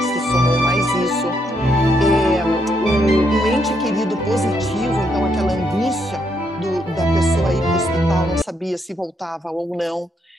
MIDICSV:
0, 0, Header, 1, 6, 480
1, 0, Start_track
1, 0, Key_signature, 1, "major"
1, 0, Tempo, 435414
1, 279, Time_signature, 3, 2, 24, 8
1, 4118, Tempo, 448766
1, 5558, Tempo, 467654
1, 7478, Tempo, 445765
1, 9056, End_track
2, 0, Start_track
2, 0, Title_t, "Violin section"
2, 0, Program_c, 0, 48
2, 22, Note_on_c, 0, 83, 69
2, 260, Note_on_c, 0, 86, 85
2, 271, Note_off_c, 0, 83, 0
2, 966, Note_off_c, 0, 86, 0
2, 978, Note_on_c, 0, 83, 72
2, 1221, Note_on_c, 0, 81, 73
2, 1224, Note_off_c, 0, 83, 0
2, 1310, Note_off_c, 0, 81, 0
2, 1460, Note_on_c, 0, 83, 68
2, 1548, Note_off_c, 0, 83, 0
2, 1708, Note_on_c, 0, 81, 96
2, 3121, Note_off_c, 0, 81, 0
2, 3150, Note_on_c, 0, 86, 86
2, 3238, Note_off_c, 0, 86, 0
2, 3397, Note_on_c, 0, 84, 70
2, 3485, Note_off_c, 0, 84, 0
2, 3628, Note_on_c, 0, 83, 79
2, 3866, Note_off_c, 0, 83, 0
2, 3873, Note_on_c, 0, 81, 69
2, 4356, Note_off_c, 0, 81, 0
2, 4595, Note_on_c, 0, 71, 72
2, 4643, Note_off_c, 0, 71, 0
2, 4724, Note_on_c, 0, 72, 57
2, 4838, Note_off_c, 0, 72, 0
2, 4839, Note_on_c, 0, 74, 58
2, 4886, Note_off_c, 0, 74, 0
2, 4959, Note_on_c, 0, 76, 57
2, 5045, Note_off_c, 0, 76, 0
2, 5209, Note_on_c, 0, 78, 53
2, 5320, Note_off_c, 0, 78, 0
2, 5321, Note_on_c, 0, 79, 57
2, 5432, Note_on_c, 0, 81, 48
2, 5439, Note_off_c, 0, 79, 0
2, 5552, Note_on_c, 0, 78, 53
2, 5556, Note_off_c, 0, 81, 0
2, 6008, Note_off_c, 0, 78, 0
2, 6021, Note_on_c, 0, 78, 65
2, 6425, Note_off_c, 0, 78, 0
2, 6435, Note_on_c, 0, 81, 29
2, 6504, Note_on_c, 0, 79, 49
2, 6513, Note_off_c, 0, 81, 0
2, 6990, Note_off_c, 0, 79, 0
2, 7470, Note_on_c, 0, 76, 74
2, 7927, Note_off_c, 0, 76, 0
2, 7958, Note_on_c, 0, 72, 66
2, 8192, Note_on_c, 0, 77, 69
2, 8203, Note_off_c, 0, 72, 0
2, 8437, Note_off_c, 0, 77, 0
2, 8438, Note_on_c, 0, 76, 60
2, 8902, Note_on_c, 0, 74, 76
2, 8915, Note_off_c, 0, 76, 0
2, 9056, Note_off_c, 0, 74, 0
2, 9056, End_track
3, 0, Start_track
3, 0, Title_t, "Viola section"
3, 0, Program_c, 1, 48
3, 0, Note_on_c, 1, 59, 44
3, 0, Note_on_c, 1, 62, 43
3, 1668, Note_off_c, 1, 62, 0
3, 1669, Note_off_c, 1, 59, 0
3, 1709, Note_on_c, 1, 64, 56
3, 1710, Note_on_c, 1, 57, 54
3, 3121, Note_off_c, 1, 64, 0
3, 3150, Note_on_c, 1, 62, 53
3, 4551, Note_off_c, 1, 57, 0
3, 4566, Note_off_c, 1, 62, 0
3, 4590, Note_on_c, 1, 55, 48
3, 4590, Note_on_c, 1, 62, 48
3, 4816, Note_off_c, 1, 55, 0
3, 4832, Note_on_c, 1, 54, 43
3, 5040, Note_off_c, 1, 62, 0
3, 5074, Note_off_c, 1, 54, 0
3, 5077, Note_on_c, 1, 52, 46
3, 5078, Note_on_c, 1, 64, 43
3, 5549, Note_off_c, 1, 64, 0
3, 5554, Note_on_c, 1, 57, 40
3, 5558, Note_off_c, 1, 52, 0
3, 5558, Note_on_c, 1, 62, 38
3, 6016, Note_off_c, 1, 62, 0
3, 6023, Note_off_c, 1, 57, 0
3, 6028, Note_on_c, 1, 62, 37
3, 6029, Note_on_c, 1, 55, 37
3, 6500, Note_off_c, 1, 55, 0
3, 6501, Note_off_c, 1, 62, 0
3, 6512, Note_on_c, 1, 55, 38
3, 6513, Note_on_c, 1, 62, 37
3, 7247, Note_off_c, 1, 55, 0
3, 7247, Note_off_c, 1, 62, 0
3, 7962, Note_on_c, 1, 69, 53
3, 8409, Note_off_c, 1, 69, 0
3, 8445, Note_on_c, 1, 71, 54
3, 8913, Note_on_c, 1, 69, 58
3, 8918, Note_off_c, 1, 71, 0
3, 9056, Note_off_c, 1, 69, 0
3, 9056, End_track
4, 0, Start_track
4, 0, Title_t, "Violin section"
4, 0, Program_c, 2, 48
4, 0, Note_on_c, 2, 74, 34
4, 41, Note_on_c, 2, 67, 44
4, 152, Note_on_c, 2, 62, 45
4, 160, Note_off_c, 2, 67, 0
4, 242, Note_off_c, 2, 74, 0
4, 265, Note_on_c, 2, 74, 47
4, 267, Note_on_c, 2, 55, 47
4, 275, Note_off_c, 2, 62, 0
4, 383, Note_off_c, 2, 55, 0
4, 383, Note_on_c, 2, 59, 42
4, 501, Note_on_c, 2, 62, 43
4, 509, Note_off_c, 2, 59, 0
4, 621, Note_on_c, 2, 67, 41
4, 627, Note_off_c, 2, 62, 0
4, 731, Note_on_c, 2, 62, 46
4, 746, Note_off_c, 2, 67, 0
4, 851, Note_on_c, 2, 59, 49
4, 860, Note_off_c, 2, 62, 0
4, 974, Note_on_c, 2, 55, 46
4, 980, Note_off_c, 2, 59, 0
4, 1089, Note_on_c, 2, 59, 47
4, 1102, Note_off_c, 2, 55, 0
4, 1210, Note_on_c, 2, 62, 51
4, 1220, Note_off_c, 2, 59, 0
4, 1331, Note_on_c, 2, 67, 47
4, 1341, Note_off_c, 2, 62, 0
4, 1457, Note_on_c, 2, 62, 47
4, 1462, Note_off_c, 2, 67, 0
4, 1574, Note_on_c, 2, 59, 45
4, 1586, Note_off_c, 2, 62, 0
4, 1701, Note_on_c, 2, 57, 52
4, 1704, Note_off_c, 2, 59, 0
4, 1813, Note_on_c, 2, 60, 45
4, 1818, Note_off_c, 2, 57, 0
4, 1940, Note_on_c, 2, 64, 49
4, 1943, Note_off_c, 2, 60, 0
4, 2065, Note_off_c, 2, 64, 0
4, 2066, Note_on_c, 2, 67, 46
4, 2180, Note_on_c, 2, 64, 49
4, 2188, Note_off_c, 2, 67, 0
4, 2297, Note_on_c, 2, 60, 48
4, 2305, Note_off_c, 2, 64, 0
4, 2404, Note_on_c, 2, 57, 48
4, 2424, Note_off_c, 2, 60, 0
4, 2529, Note_on_c, 2, 60, 48
4, 2538, Note_off_c, 2, 57, 0
4, 2621, Note_off_c, 2, 74, 0
4, 2660, Note_on_c, 2, 72, 59
4, 2661, Note_off_c, 2, 60, 0
4, 2661, Note_on_c, 2, 64, 52
4, 2779, Note_on_c, 2, 67, 49
4, 2787, Note_off_c, 2, 64, 0
4, 2906, Note_off_c, 2, 67, 0
4, 2909, Note_on_c, 2, 64, 47
4, 3018, Note_on_c, 2, 60, 46
4, 3031, Note_off_c, 2, 64, 0
4, 3137, Note_on_c, 2, 57, 45
4, 3145, Note_off_c, 2, 60, 0
4, 3256, Note_off_c, 2, 57, 0
4, 3268, Note_on_c, 2, 60, 48
4, 3378, Note_on_c, 2, 62, 46
4, 3390, Note_off_c, 2, 60, 0
4, 3505, Note_off_c, 2, 62, 0
4, 3505, Note_on_c, 2, 66, 44
4, 3623, Note_on_c, 2, 62, 47
4, 3628, Note_off_c, 2, 66, 0
4, 3747, Note_off_c, 2, 62, 0
4, 3749, Note_on_c, 2, 60, 51
4, 3864, Note_on_c, 2, 57, 48
4, 3872, Note_off_c, 2, 60, 0
4, 3991, Note_off_c, 2, 57, 0
4, 3991, Note_on_c, 2, 60, 43
4, 4108, Note_on_c, 2, 62, 48
4, 4115, Note_off_c, 2, 60, 0
4, 4232, Note_off_c, 2, 62, 0
4, 4242, Note_on_c, 2, 66, 45
4, 4359, Note_off_c, 2, 66, 0
4, 4360, Note_on_c, 2, 62, 46
4, 4477, Note_off_c, 2, 62, 0
4, 4486, Note_on_c, 2, 60, 42
4, 4590, Note_off_c, 2, 72, 0
4, 4601, Note_off_c, 2, 60, 0
4, 4609, Note_on_c, 2, 67, 45
4, 4611, Note_on_c, 2, 71, 43
4, 5050, Note_off_c, 2, 67, 0
4, 5051, Note_off_c, 2, 71, 0
4, 5087, Note_on_c, 2, 72, 44
4, 5088, Note_on_c, 2, 67, 45
4, 5173, Note_off_c, 2, 72, 0
4, 5324, Note_on_c, 2, 71, 39
4, 5554, Note_off_c, 2, 67, 0
4, 5557, Note_off_c, 2, 71, 0
4, 5559, Note_on_c, 2, 69, 39
4, 5560, Note_on_c, 2, 62, 39
4, 6026, Note_off_c, 2, 69, 0
4, 6031, Note_off_c, 2, 62, 0
4, 6043, Note_on_c, 2, 62, 34
4, 6043, Note_on_c, 2, 71, 34
4, 6509, Note_on_c, 2, 59, 41
4, 6511, Note_off_c, 2, 62, 0
4, 6520, Note_off_c, 2, 71, 0
4, 6559, Note_off_c, 2, 59, 0
4, 6642, Note_on_c, 2, 60, 37
4, 6750, Note_on_c, 2, 62, 41
4, 6757, Note_off_c, 2, 60, 0
4, 6800, Note_off_c, 2, 62, 0
4, 6882, Note_on_c, 2, 64, 39
4, 7116, Note_off_c, 2, 64, 0
4, 7118, Note_on_c, 2, 66, 39
4, 7236, Note_on_c, 2, 67, 41
4, 7237, Note_off_c, 2, 66, 0
4, 7285, Note_off_c, 2, 67, 0
4, 7376, Note_on_c, 2, 69, 38
4, 7420, Note_off_c, 2, 69, 0
4, 7484, Note_on_c, 2, 64, 54
4, 7935, Note_off_c, 2, 64, 0
4, 7963, Note_on_c, 2, 60, 55
4, 8050, Note_off_c, 2, 60, 0
4, 8189, Note_on_c, 2, 65, 58
4, 8431, Note_off_c, 2, 65, 0
4, 8441, Note_on_c, 2, 64, 49
4, 8907, Note_off_c, 2, 64, 0
4, 8912, Note_on_c, 2, 62, 58
4, 9056, Note_off_c, 2, 62, 0
4, 9056, End_track
5, 0, Start_track
5, 0, Title_t, "Cello section"
5, 0, Program_c, 3, 48
5, 277, Note_on_c, 3, 47, 59
5, 673, Note_off_c, 3, 47, 0
5, 1713, Note_on_c, 3, 48, 63
5, 2111, Note_off_c, 3, 48, 0
5, 3154, Note_on_c, 3, 50, 64
5, 3552, Note_off_c, 3, 50, 0
5, 4596, Note_on_c, 3, 43, 52
5, 5043, Note_off_c, 3, 43, 0
5, 5073, Note_on_c, 3, 48, 47
5, 5552, Note_on_c, 3, 50, 39
5, 5556, Note_off_c, 3, 48, 0
5, 6023, Note_off_c, 3, 50, 0
5, 6035, Note_on_c, 3, 43, 40
5, 7264, Note_off_c, 3, 43, 0
5, 7476, Note_on_c, 3, 52, 60
5, 7930, Note_off_c, 3, 52, 0
5, 7965, Note_on_c, 3, 48, 57
5, 8206, Note_off_c, 3, 48, 0
5, 8206, Note_on_c, 3, 53, 54
5, 8292, Note_off_c, 3, 53, 0
5, 8442, Note_on_c, 3, 52, 47
5, 8907, Note_off_c, 3, 52, 0
5, 8921, Note_on_c, 3, 50, 58
5, 9056, Note_off_c, 3, 50, 0
5, 9056, End_track
6, 0, Start_track
6, 0, Title_t, "Double bass section"
6, 0, Program_c, 4, 48
6, 272, Note_on_c, 4, 35, 53
6, 671, Note_off_c, 4, 35, 0
6, 1711, Note_on_c, 4, 36, 61
6, 2110, Note_off_c, 4, 36, 0
6, 3144, Note_on_c, 4, 38, 59
6, 3547, Note_off_c, 4, 38, 0
6, 4594, Note_on_c, 4, 31, 50
6, 5042, Note_off_c, 4, 31, 0
6, 5069, Note_on_c, 4, 36, 46
6, 5544, Note_on_c, 4, 38, 41
6, 5554, Note_off_c, 4, 36, 0
6, 6018, Note_off_c, 4, 38, 0
6, 6027, Note_on_c, 4, 31, 36
6, 7260, Note_off_c, 4, 31, 0
6, 7470, Note_on_c, 4, 40, 58
6, 7927, Note_off_c, 4, 40, 0
6, 7956, Note_on_c, 4, 36, 63
6, 8201, Note_off_c, 4, 36, 0
6, 8205, Note_on_c, 4, 41, 59
6, 8291, Note_off_c, 4, 41, 0
6, 8445, Note_on_c, 4, 40, 46
6, 8909, Note_off_c, 4, 40, 0
6, 8914, Note_on_c, 4, 38, 60
6, 9056, Note_off_c, 4, 38, 0
6, 9056, End_track
0, 0, End_of_file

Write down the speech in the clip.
Se somou mais isso. É, o, um ente querido positivo, então aquela angústia do, da pessoa ir para o hospital, não sabia se voltava ou não.